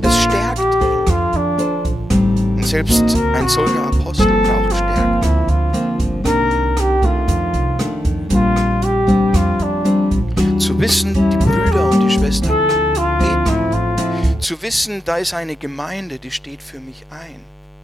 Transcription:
<<
  \new Staff \with { instrumentName = "Flugelhorn" } { \time 4/4 \key d \minor \tempo 4 = 116 f'4 g'4 f'8 d'4 r8 | r4. ees'8 ais'8 fis'4 r8 | a'4 f'4 e'8 f'4 r8 | bes'4 g'8 f'2 r8 |
f'4 g'4 f'8 d'4 r8 | r4. e'8 bes'8 g'4 r8 | a'4 f'4 e'8 f'4 r8 | }
  \new Staff \with { instrumentName = "Nylon-string guitar" } { \time 4/4 \key d \minor << { <d' a' c''>4 r8 <d' a' c''>4. <d' a' c''>8 r8 | <g c' ees'>4. <bes c' fis'>4. <ais c' fis'>8 r8 | <f bes c'>4. <f bes c'>4. <f bes c'>4 | <ees bes d'>4. <ees a d'>4. <ees a d'>4 |
<g c' d'>4. <g c' d'>4. <g c' d'>8 r8 | <g d' fis'>4. <g cis'>4. <g bes cis'>4 | <f c' e'>4. <f c' e'>4. <f c' e'>8 r8 | } \\ { bes2 f2 | a,2 d2 | g,2 d2 | c2 f,2 |
bes,2 f2 | e2 a,2 | d2 a,2 | } >> }
  \new Staff \with { instrumentName = "Upright bass" } { \clef bass \time 4/4 \key d \minor bes,,2 f,8 f,8 r8 bes,,8 | a,,2 d,8 ais,,8 r8 d,8 | g,,2 d,8 d,8 r8 g,,8 | c,2 f,8 c,8 r8 f,8 |
bes,,2 f,8 f,8 r8 bes,,8 | e,2 a,,8 e,8 r8 a,,8 | d,2 a,,8 a,,8 r8 d,8 | }
  \new DrumStaff \with { instrumentName = "Drums" } \drummode { \time 4/4 <hh bd>8 <hh ss>8 hh8 <hh bd>8 <hh bd ss>8 hh8 hh8 <hh bd>8 | <hh bd ss>8 hh8 <hh ss>8 <hh bd>8 <hh bd>8 hh8 <hh ss>8 <hh bd>8 | <hh bd>8 <hh ss>8 hh8 <hh bd>8 <hh bd ss>8 hh8 hh8 <hh bd>8 | <hh bd ss>8 hh8 <hh ss>8 <hh bd>8 <hh bd>8 hh8 <hh ss>8 <hh bd>8 |
<hh bd>8 <hh ss>8 hh8 <hh bd>8 <hh bd ss>8 hh8 hh8 <hh bd>8 | <hh bd ss>8 hh8 <hh ss>8 <hh bd>8 <hh bd>8 hh8 <hh ss>8 <hh bd>8 | <hh bd>8 <hh ss>8 hh8 <hh bd>8 <hh bd ss>8 hh8 hh8 <hh bd>8 | }
>>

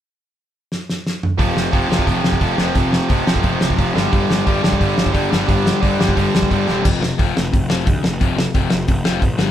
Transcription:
<<
  \new Staff \with { instrumentName = "Distorted electric guitar" } { \clef bass \time 4/4 \key f \lydian \tempo 4 = 176 r1 | <f, c f>4 <f, c f>8 <f, c f>8 <f, c f>4 <f, c f>8 <f, c f>8 | <f, c f>4 <f, c f>8 <f, c f>8 <f, c f>4 <f, c f>8 <g, d g>8 | <g, d g>4 <g, d g>8 <g, d g>8 <g, d g>4 <g, d g>8 <g, d g>8 |
<g, d g>4 <g, d g>8 <g, d g>8 <g, d g>4 <g, d g>8 <g, d g>8 | r1 | r1 | }
  \new Staff \with { instrumentName = "Overdriven electric guitar" } { \clef bass \time 4/4 \key f \lydian r1 | <f, c f>4 <f, c f>8 <f, c f>8 <f, c f>4 <f, c f>8 <f, c f>8 | <f, c f>4 <f, c f>8 <f, c f>8 <f, c f>4 <f, c f>8 <g, d g>8 | <g, d g>4 <g, d g>8 <g, d g>8 <g, d g>4 <g, d g>8 <g, d g>8 |
<g, d g>4 <g, d g>8 <g, d g>8 <g, d g>4 <g, d g>8 <g, d g>8 | <f, c f>8 <f, c>8 <f, c f>8 <f, c>8 <f, c>8 <f, c f>8 <f, c>8 <f, c>8 | <f, c f>8 <f, c>8 <f, c f>8 <f, c>8 <f, c>8 <f, c f>8 <f, c>8 <g, d g>8 | }
  \new Staff \with { instrumentName = "Picked electric bass" } { \clef bass \time 4/4 \key f \lydian r1 | f,,8 f,,8 f,,8 f,,8 f,,8 f,,8 f,,8 f,,8 | f,,4 f,,8 f,,8 f,,8 f,,8 f,,8 g,,8 | g,,8 g,,8 g,,8 g,,8 g,,8 g,,8 g,,8 g,,8 |
g,,4 g,,8 g,,8 g,,8 g,,8 g,,8 e,,8 | f,,4 f,,8 f,,8 f,,8 f,,8 d,8 f,,8 | f,,4 f,,8 f,,8 f,,8 f,,8 a,,8 g,,8 | }
  \new DrumStaff \with { instrumentName = "Drums" } \drummode { \time 4/4 r4 r4 sn8 sn8 sn8 toml8 | <hho bd>8 sn8 <hho bd>8 sn16 bd16 <hho bd>8 sn16 bd16 <hho bd>8 sn8 | <hho bd>8 sn8 <hho bd>8 sn16 bd16 <hho bd>8 sn16 bd16 <hho bd>8 sn8 | <hho bd>8 sn8 <hho bd>8 sn16 bd16 <hho bd>8 sn16 bd16 <hho bd>8 sn8 |
<hho bd>8 sn8 <hho bd>8 sn16 bd16 <hho bd>8 sn16 bd16 <hho bd>8 sn8 | <cymc bd>8 sn8 <hho bd>8 sn8 <hho bd>8 sn8 <hho bd>8 sn8 | <hho bd>8 sn8 <hho bd>8 sn8 <hho bd>8 sn8 <hho bd>8 sn8 | }
>>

